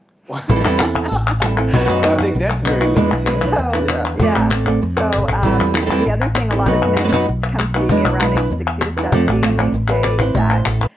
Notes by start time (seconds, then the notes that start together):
0.49 A1 E3 G3 C4 E4 A4, cajon bass
0.56 G3 C4 E4 A4
0.60 G3 C4 E4 A4
0.64 E2 E3 G3 C4 E4 A4
0.79 C4 E4 A4, cajon slap, clap
0.95 cajon bass, cajon slap
1.11 A1, muted nylon-string guitar stroke, cajon slap
1.27 cajon slap
1.42 G3 C4 E4 A4, cajon slap, clap
1.57 C4 E4 A4
1.73 B1 B2 F#3 B3 D#4 F#4 B4, cajon bass
1.79 F#3 B3 D#4 F#4 B4
1.84 F#2 F#3 B3 D#4 F#4 B4
1.89 B2 F#3 B3 D#4 F#4 B4
2.03 B3 D#4 F#4 B4, cajon slap, clap
2.19 cajon bass, cajon slap
2.34 B1, muted nylon-string guitar stroke, cajon slap
2.65 B3 D#4 F#4 B4, cajon slap, clap
2.80 B3 D#4 F#4 B4
2.96 E2 E3 G#3 D4 E4 B4, cajon bass
3.11 B1 E4 B4
3.27 G#3 D4 E4 B4, cajon slap, clap
3.42 D4 E4 B4, cajon bass, cajon slap
3.58 E2, muted nylon-string guitar stroke, cajon slap
3.74 D4 E4 B4
3.88 cajon slap, clap
4.20 F2 F3 A3 C4 A4 D5, cajon bass
4.36 A1 C4 A4 D5
4.50 A3 C4 A4 D5, cajon slap, clap
4.66 C4 A4 D5, cajon bass, cajon slap
4.82 F2, muted nylon-string guitar stroke, cajon slap
4.97 C4 A4 D5, cajon slap
5.13 G1, clap
5.18 cajon bass
5.28 A1, cajon bass
5.43 A1 E3 G3 C4 E4 A4, cajon bass
5.60 E2
5.74 C4 E4 A4, cajon slap, clap
5.81 G3 C4 E4 A4
5.86 G3 C4 E4 A4, cajon bass, cajon slap
5.90 E3 G3 C4 E4 A4
6.05 A1, muted nylon-string guitar stroke, cajon slap
6.35 cajon slap, clap
6.51 C4 E4 A4
6.66 B1 B2 F#3 B3 D#4 F#4 B4, cajon bass
6.82 F#2
6.97 F#3 B3 D#4 F#4 B4, cajon slap, clap
7.03 F#3 B3 D#4 F#4 B4
7.08 F#3 B3 D#4 F#4 B4
7.12 B2 F#3 B3 D#4 F#4 B4, cajon bass
7.28 B1, muted nylon-string guitar stroke, cajon slap
7.59 cajon slap, clap
7.75 B3 D#4 F#4 B4
7.89 E2 E3 G#3 D4 E4 B4, cajon bass
8.05 B1 D4 E4 B4
8.20 G#3 D4 E4 B4, cajon slap, clap
8.35 D4 E4 B4, cajon bass, cajon slap
8.50 E2, muted nylon-string guitar stroke, cajon slap
8.66 cajon slap
8.81 cajon slap, clap
8.97 D4 E4 B4
9.12 F2 F3 A3 C4 A4 D5, cajon bass
9.28 A1 C4 A4 D5
9.43 A3 C4 A4 D5, cajon slap, clap
9.58 C4 A4 D5, cajon bass, cajon slap
9.72 A1, muted nylon-string guitar stroke, cajon slap
9.89 B4, cajon slap
10.03 D5, cajon slap, clap
10.19 C4 E4 B4 C5, cajon bass
10.34 A1 A2 E5, cajon bass
10.53 C5
10.65 A1 A4, cajon slap, clap
10.81 B4, cajon bass, cajon slap